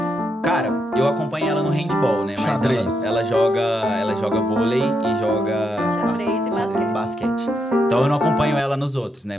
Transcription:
Already playing: F3 D4
0.18 A3
0.44 C4 E4
0.68 A#3
0.92 A3 F4
1.41 G3 E4
1.64 F3
1.89 G3 D4
2.38 A3 D4
2.61 A#3
2.86 E4
3.10 F4
3.34 G4
3.83 A3 A4
4.08 G3
4.31 A3 E4
4.56 A#3
4.80 A3 C#4
5.05 F4
5.28 G3 E4
5.78 F3 D4
6.03 A#3
6.27 A3 E4
6.51 G3
6.75 A3 F4
7.23 A#3
7.48 C4
7.71 A#3 G4
7.96 D4
8.21 A3 F4 A4
8.45 D#4

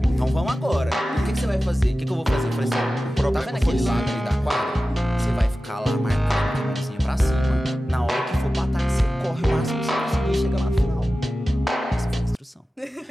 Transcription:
0.02 C2 D#3 A#3 C4 G4, kick, closed hi-hat
0.27 closed hi-hat
0.48 C3, closed hi-hat
0.72 D#2, closed hi-hat
0.93 clap, closed hi-hat
1.17 C2, closed hi-hat
1.37 closed hi-hat
1.61 closed hi-hat
1.83 C3, kick, closed hi-hat
2.07 closed hi-hat
2.26 A#2 D#3 A#3 C4 G4, kick, clap, closed hi-hat
2.52 closed hi-hat
2.72 clap, closed hi-hat
2.96 C3, closed hi-hat
3.17 C2, closed hi-hat
3.40 C3, closed hi-hat
3.60 A#1 C#3 A#3 C4 G#4, kick, closed hi-hat
3.86 G#3, closed hi-hat
4.06 A#2, closed hi-hat
4.31 C#2, closed hi-hat
4.51 clap, closed hi-hat
4.75 A#1, closed hi-hat
4.96 F3, closed hi-hat
5.20 closed hi-hat
5.41 kick, closed hi-hat
5.65 closed hi-hat
5.85 A#2 C#3 A#3 C4 G#4, closed hi-hat
6.10 G#1 D#3, closed hi-hat
6.31 clap, closed hi-hat
6.54 C3, closed hi-hat
6.76 closed hi-hat
6.99 C2, closed hi-hat
7.19 C2 C3 D#3 A#3 C4 G4, kick, closed hi-hat
7.44 closed hi-hat
7.65 C3, closed hi-hat
7.88 D#2, closed hi-hat
8.10 clap, closed hi-hat
8.33 C2, closed hi-hat
8.55 closed hi-hat
8.79 F3, closed hi-hat
8.99 C3, kick, closed hi-hat
9.24 closed hi-hat
9.42 A#2 D#3 A#3 C4 G4, kick, clap, closed hi-hat
9.68 A#3, closed hi-hat
9.89 clap, closed hi-hat
10.12 C2, closed hi-hat
10.34 closed hi-hat
10.58 closed hi-hat
10.77 A#1 C#3 A#3 C4 G#4, kick, closed hi-hat
11.02 closed hi-hat
11.22 A#2, closed hi-hat
11.46 C#2, closed hi-hat
11.67 clap, closed hi-hat
11.91 A#1, closed hi-hat
12.13 closed hi-hat

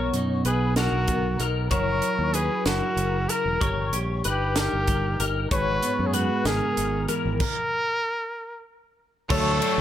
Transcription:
Already playing: B1 B2 D#4 F#4 A#4 C#5
0.13 F#2 D#4, closed hi-hat
0.45 B1 F#3 G#4 B4, closed hi-hat
0.76 D#4 F#4 A#4, snare, closed hi-hat
0.92 B1
1.08 B2, kick, closed hi-hat
1.39 B1 D#4 A#4, closed hi-hat
1.70 F#1 F#3 E4 A#4 C#5, kick, closed hi-hat
2.02 E4, closed hi-hat
2.19 D#2
2.33 C#4 G#4 B4, closed hi-hat
2.66 F#1 E4 F#4 A#4, snare, closed hi-hat
2.96 F#1 C#3, closed hi-hat
3.29 E4 A#4, closed hi-hat
3.46 E1
3.61 G1 G3 G4 C#5, kick, closed hi-hat
3.93 A#1 G4, closed hi-hat
4.24 G1 D#4 B4, closed hi-hat
4.30 G4
4.56 D#4 G4 A#4, snare, closed hi-hat
4.73 G1
4.87 G3, kick, closed hi-hat
5.20 G1 D#4 A#4, closed hi-hat
5.51 G#1 G#2 F#4 B4 C#5, kick, closed hi-hat
5.82 B3, closed hi-hat
5.99 F#2
6.07 G#4
6.13 G#3 F#4 B4, closed hi-hat
6.44 G#1 C#3 G#4 A#4, snare, closed hi-hat
6.77 G#1 D#3, closed hi-hat
7.08 E3 A#4, closed hi-hat
7.25 G#1
7.40 A#4, kick, crash
9.30 D2 D3 F#3 A3 D4 A4 C#5, kick, crash
9.62 F#3 A3 D4, ride

